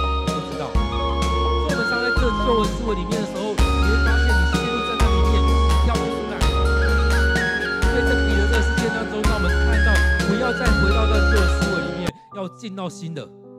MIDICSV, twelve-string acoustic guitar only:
0, 0, Header, 1, 2, 480
1, 0, Start_track
1, 0, Tempo, 472069
1, 762, Time_signature, 3, 2, 24, 8
1, 12292, End_track
2, 0, Start_track
2, 0, Title_t, "Twelve-string acoustic guitar"
2, 0, Program_c, 0, 25
2, 0, Note_on_c, 0, 54, 49
2, 0, Note_on_c, 0, 61, 50
2, 0, Note_on_c, 0, 63, 51
2, 0, Note_on_c, 0, 70, 65
2, 266, Note_off_c, 0, 54, 0
2, 274, Note_off_c, 0, 61, 0
2, 279, Note_on_c, 0, 54, 58
2, 283, Note_off_c, 0, 63, 0
2, 286, Note_on_c, 0, 61, 58
2, 293, Note_off_c, 0, 70, 0
2, 296, Note_on_c, 0, 63, 65
2, 303, Note_on_c, 0, 70, 70
2, 504, Note_off_c, 0, 70, 0
2, 516, Note_on_c, 0, 70, 49
2, 520, Note_off_c, 0, 54, 0
2, 521, Note_off_c, 0, 63, 0
2, 524, Note_off_c, 0, 61, 0
2, 533, Note_on_c, 0, 63, 44
2, 544, Note_on_c, 0, 61, 41
2, 759, Note_off_c, 0, 70, 0
2, 760, Note_off_c, 0, 61, 0
2, 763, Note_on_c, 0, 49, 64
2, 765, Note_on_c, 0, 56, 70
2, 768, Note_off_c, 0, 63, 0
2, 772, Note_on_c, 0, 61, 72
2, 774, Note_on_c, 0, 65, 70
2, 779, Note_on_c, 0, 70, 70
2, 1238, Note_off_c, 0, 56, 0
2, 1238, Note_off_c, 0, 61, 0
2, 1242, Note_on_c, 0, 56, 50
2, 1244, Note_off_c, 0, 49, 0
2, 1249, Note_off_c, 0, 65, 0
2, 1250, Note_on_c, 0, 61, 54
2, 1252, Note_off_c, 0, 70, 0
2, 1266, Note_on_c, 0, 65, 57
2, 1272, Note_on_c, 0, 70, 57
2, 1711, Note_off_c, 0, 56, 0
2, 1714, Note_off_c, 0, 61, 0
2, 1715, Note_on_c, 0, 56, 55
2, 1722, Note_off_c, 0, 65, 0
2, 1726, Note_on_c, 0, 61, 46
2, 1733, Note_off_c, 0, 70, 0
2, 1734, Note_on_c, 0, 65, 54
2, 1745, Note_on_c, 0, 70, 56
2, 1948, Note_off_c, 0, 70, 0
2, 1961, Note_off_c, 0, 56, 0
2, 1961, Note_on_c, 0, 70, 48
2, 1964, Note_off_c, 0, 65, 0
2, 1966, Note_off_c, 0, 61, 0
2, 1976, Note_on_c, 0, 65, 43
2, 1986, Note_on_c, 0, 61, 35
2, 2199, Note_on_c, 0, 44, 70
2, 2204, Note_off_c, 0, 70, 0
2, 2204, Note_on_c, 0, 51, 75
2, 2207, Note_off_c, 0, 61, 0
2, 2210, Note_off_c, 0, 65, 0
2, 2211, Note_on_c, 0, 56, 64
2, 2211, Note_on_c, 0, 60, 67
2, 2214, Note_on_c, 0, 63, 80
2, 2221, Note_on_c, 0, 68, 72
2, 2673, Note_off_c, 0, 56, 0
2, 2683, Note_off_c, 0, 44, 0
2, 2683, Note_off_c, 0, 60, 0
2, 2685, Note_on_c, 0, 56, 50
2, 2686, Note_off_c, 0, 51, 0
2, 2691, Note_off_c, 0, 63, 0
2, 2694, Note_off_c, 0, 68, 0
2, 2695, Note_on_c, 0, 60, 50
2, 2708, Note_on_c, 0, 63, 57
2, 2715, Note_on_c, 0, 68, 54
2, 3155, Note_off_c, 0, 56, 0
2, 3164, Note_off_c, 0, 60, 0
2, 3167, Note_on_c, 0, 56, 52
2, 3172, Note_off_c, 0, 63, 0
2, 3177, Note_on_c, 0, 60, 54
2, 3182, Note_off_c, 0, 68, 0
2, 3184, Note_on_c, 0, 63, 62
2, 3198, Note_on_c, 0, 68, 62
2, 3645, Note_on_c, 0, 49, 68
2, 3647, Note_off_c, 0, 56, 0
2, 3651, Note_on_c, 0, 58, 78
2, 3652, Note_off_c, 0, 60, 0
2, 3656, Note_off_c, 0, 63, 0
2, 3657, Note_on_c, 0, 61, 82
2, 3658, Note_off_c, 0, 68, 0
2, 3666, Note_on_c, 0, 66, 82
2, 3670, Note_on_c, 0, 68, 84
2, 4108, Note_off_c, 0, 58, 0
2, 4120, Note_on_c, 0, 58, 59
2, 4126, Note_off_c, 0, 49, 0
2, 4134, Note_off_c, 0, 66, 0
2, 4136, Note_off_c, 0, 61, 0
2, 4140, Note_on_c, 0, 61, 52
2, 4146, Note_on_c, 0, 66, 62
2, 4148, Note_off_c, 0, 68, 0
2, 4152, Note_on_c, 0, 68, 60
2, 4585, Note_off_c, 0, 58, 0
2, 4597, Note_on_c, 0, 58, 57
2, 4605, Note_off_c, 0, 66, 0
2, 4608, Note_off_c, 0, 61, 0
2, 4613, Note_on_c, 0, 61, 62
2, 4617, Note_on_c, 0, 66, 59
2, 4627, Note_off_c, 0, 68, 0
2, 4631, Note_on_c, 0, 68, 61
2, 4825, Note_off_c, 0, 68, 0
2, 4837, Note_on_c, 0, 68, 48
2, 4842, Note_off_c, 0, 58, 0
2, 4842, Note_off_c, 0, 66, 0
2, 4850, Note_off_c, 0, 61, 0
2, 4854, Note_on_c, 0, 66, 44
2, 4867, Note_on_c, 0, 61, 38
2, 5081, Note_off_c, 0, 61, 0
2, 5082, Note_off_c, 0, 68, 0
2, 5083, Note_off_c, 0, 66, 0
2, 5083, Note_on_c, 0, 49, 78
2, 5088, Note_on_c, 0, 58, 87
2, 5093, Note_on_c, 0, 61, 84
2, 5095, Note_on_c, 0, 66, 87
2, 5104, Note_on_c, 0, 68, 91
2, 5546, Note_off_c, 0, 58, 0
2, 5558, Note_on_c, 0, 58, 61
2, 5564, Note_off_c, 0, 49, 0
2, 5564, Note_off_c, 0, 61, 0
2, 5568, Note_on_c, 0, 61, 62
2, 5570, Note_off_c, 0, 66, 0
2, 5581, Note_on_c, 0, 66, 68
2, 5587, Note_off_c, 0, 68, 0
2, 5591, Note_on_c, 0, 68, 67
2, 5789, Note_off_c, 0, 68, 0
2, 5801, Note_on_c, 0, 68, 48
2, 5802, Note_off_c, 0, 58, 0
2, 5807, Note_off_c, 0, 61, 0
2, 5807, Note_off_c, 0, 66, 0
2, 5819, Note_on_c, 0, 66, 43
2, 5831, Note_on_c, 0, 61, 41
2, 6042, Note_off_c, 0, 61, 0
2, 6043, Note_off_c, 0, 68, 0
2, 6045, Note_on_c, 0, 58, 65
2, 6049, Note_off_c, 0, 66, 0
2, 6054, Note_on_c, 0, 61, 75
2, 6061, Note_on_c, 0, 66, 61
2, 6075, Note_on_c, 0, 68, 75
2, 6268, Note_off_c, 0, 68, 0
2, 6280, Note_on_c, 0, 68, 56
2, 6283, Note_off_c, 0, 66, 0
2, 6285, Note_off_c, 0, 58, 0
2, 6289, Note_off_c, 0, 61, 0
2, 6295, Note_on_c, 0, 66, 49
2, 6310, Note_on_c, 0, 61, 47
2, 6521, Note_off_c, 0, 61, 0
2, 6521, Note_on_c, 0, 49, 81
2, 6522, Note_off_c, 0, 68, 0
2, 6525, Note_off_c, 0, 66, 0
2, 6526, Note_on_c, 0, 58, 81
2, 6533, Note_on_c, 0, 61, 86
2, 6537, Note_on_c, 0, 66, 77
2, 6544, Note_on_c, 0, 68, 89
2, 6982, Note_off_c, 0, 58, 0
2, 6994, Note_on_c, 0, 58, 62
2, 7001, Note_off_c, 0, 61, 0
2, 7002, Note_off_c, 0, 49, 0
2, 7002, Note_off_c, 0, 66, 0
2, 7005, Note_on_c, 0, 61, 71
2, 7014, Note_on_c, 0, 66, 64
2, 7023, Note_off_c, 0, 68, 0
2, 7027, Note_on_c, 0, 68, 64
2, 7470, Note_off_c, 0, 58, 0
2, 7482, Note_on_c, 0, 58, 60
2, 7487, Note_off_c, 0, 61, 0
2, 7489, Note_off_c, 0, 66, 0
2, 7491, Note_on_c, 0, 61, 66
2, 7499, Note_on_c, 0, 66, 63
2, 7504, Note_off_c, 0, 68, 0
2, 7508, Note_on_c, 0, 68, 61
2, 7708, Note_off_c, 0, 68, 0
2, 7720, Note_on_c, 0, 68, 55
2, 7722, Note_off_c, 0, 58, 0
2, 7725, Note_off_c, 0, 66, 0
2, 7727, Note_off_c, 0, 61, 0
2, 7737, Note_on_c, 0, 66, 50
2, 7747, Note_on_c, 0, 61, 41
2, 7961, Note_off_c, 0, 68, 0
2, 7964, Note_on_c, 0, 49, 74
2, 7967, Note_off_c, 0, 61, 0
2, 7970, Note_off_c, 0, 66, 0
2, 7970, Note_on_c, 0, 58, 93
2, 7979, Note_on_c, 0, 61, 85
2, 7981, Note_on_c, 0, 66, 83
2, 7984, Note_on_c, 0, 68, 86
2, 8424, Note_off_c, 0, 58, 0
2, 8436, Note_on_c, 0, 58, 56
2, 8443, Note_off_c, 0, 49, 0
2, 8447, Note_off_c, 0, 66, 0
2, 8449, Note_off_c, 0, 61, 0
2, 8453, Note_on_c, 0, 61, 60
2, 8459, Note_on_c, 0, 66, 64
2, 8466, Note_off_c, 0, 68, 0
2, 8470, Note_on_c, 0, 68, 67
2, 8662, Note_off_c, 0, 68, 0
2, 8674, Note_on_c, 0, 68, 60
2, 8678, Note_off_c, 0, 66, 0
2, 8679, Note_off_c, 0, 58, 0
2, 8687, Note_off_c, 0, 61, 0
2, 8690, Note_on_c, 0, 66, 49
2, 8702, Note_on_c, 0, 61, 50
2, 8914, Note_off_c, 0, 61, 0
2, 8914, Note_on_c, 0, 58, 65
2, 8918, Note_off_c, 0, 68, 0
2, 8923, Note_off_c, 0, 66, 0
2, 8926, Note_on_c, 0, 61, 68
2, 8935, Note_on_c, 0, 66, 63
2, 8945, Note_on_c, 0, 68, 64
2, 9142, Note_off_c, 0, 68, 0
2, 9154, Note_on_c, 0, 68, 55
2, 9158, Note_off_c, 0, 58, 0
2, 9162, Note_off_c, 0, 66, 0
2, 9164, Note_off_c, 0, 61, 0
2, 9174, Note_on_c, 0, 66, 52
2, 9186, Note_on_c, 0, 61, 48
2, 9391, Note_on_c, 0, 49, 76
2, 9393, Note_off_c, 0, 61, 0
2, 9397, Note_off_c, 0, 68, 0
2, 9400, Note_on_c, 0, 56, 77
2, 9406, Note_on_c, 0, 61, 80
2, 9407, Note_off_c, 0, 66, 0
2, 9410, Note_on_c, 0, 68, 83
2, 9411, Note_on_c, 0, 65, 87
2, 9875, Note_off_c, 0, 56, 0
2, 9876, Note_off_c, 0, 49, 0
2, 9880, Note_off_c, 0, 61, 0
2, 9880, Note_on_c, 0, 56, 61
2, 9886, Note_off_c, 0, 65, 0
2, 9892, Note_on_c, 0, 61, 57
2, 9901, Note_on_c, 0, 65, 66
2, 9905, Note_off_c, 0, 68, 0
2, 9909, Note_on_c, 0, 68, 64
2, 10109, Note_off_c, 0, 68, 0
2, 10120, Note_off_c, 0, 56, 0
2, 10122, Note_on_c, 0, 68, 47
2, 10126, Note_off_c, 0, 61, 0
2, 10129, Note_off_c, 0, 65, 0
2, 10141, Note_on_c, 0, 65, 40
2, 10158, Note_on_c, 0, 61, 38
2, 10357, Note_off_c, 0, 61, 0
2, 10357, Note_on_c, 0, 56, 56
2, 10361, Note_off_c, 0, 68, 0
2, 10368, Note_off_c, 0, 65, 0
2, 10369, Note_on_c, 0, 61, 60
2, 10380, Note_on_c, 0, 65, 71
2, 10392, Note_on_c, 0, 68, 64
2, 10598, Note_off_c, 0, 68, 0
2, 10599, Note_off_c, 0, 56, 0
2, 10605, Note_off_c, 0, 61, 0
2, 10610, Note_off_c, 0, 65, 0
2, 10610, Note_on_c, 0, 68, 50
2, 10627, Note_on_c, 0, 65, 50
2, 10638, Note_on_c, 0, 61, 37
2, 10845, Note_off_c, 0, 68, 0
2, 10853, Note_off_c, 0, 65, 0
2, 10854, Note_on_c, 0, 49, 73
2, 10855, Note_off_c, 0, 61, 0
2, 10859, Note_on_c, 0, 56, 88
2, 10867, Note_on_c, 0, 61, 82
2, 10869, Note_on_c, 0, 65, 82
2, 10870, Note_on_c, 0, 68, 90
2, 11326, Note_off_c, 0, 49, 0
2, 11326, Note_off_c, 0, 56, 0
2, 11327, Note_off_c, 0, 61, 0
2, 11330, Note_on_c, 0, 56, 57
2, 11334, Note_off_c, 0, 65, 0
2, 11339, Note_on_c, 0, 61, 61
2, 11349, Note_on_c, 0, 65, 70
2, 11351, Note_off_c, 0, 68, 0
2, 11355, Note_on_c, 0, 68, 69
2, 11554, Note_off_c, 0, 68, 0
2, 11564, Note_off_c, 0, 56, 0
2, 11566, Note_on_c, 0, 68, 49
2, 11569, Note_off_c, 0, 61, 0
2, 11569, Note_off_c, 0, 65, 0
2, 11581, Note_on_c, 0, 65, 46
2, 11594, Note_on_c, 0, 61, 37
2, 11803, Note_off_c, 0, 68, 0
2, 11804, Note_off_c, 0, 61, 0
2, 11807, Note_on_c, 0, 56, 58
2, 11810, Note_off_c, 0, 65, 0
2, 11817, Note_on_c, 0, 61, 62
2, 11829, Note_on_c, 0, 65, 61
2, 11838, Note_on_c, 0, 68, 70
2, 12037, Note_off_c, 0, 68, 0
2, 12043, Note_off_c, 0, 56, 0
2, 12048, Note_off_c, 0, 61, 0
2, 12049, Note_on_c, 0, 68, 63
2, 12054, Note_off_c, 0, 65, 0
2, 12067, Note_on_c, 0, 65, 54
2, 12079, Note_on_c, 0, 61, 50
2, 12284, Note_off_c, 0, 68, 0
2, 12292, Note_off_c, 0, 61, 0
2, 12292, Note_off_c, 0, 65, 0
2, 12292, End_track
0, 0, End_of_file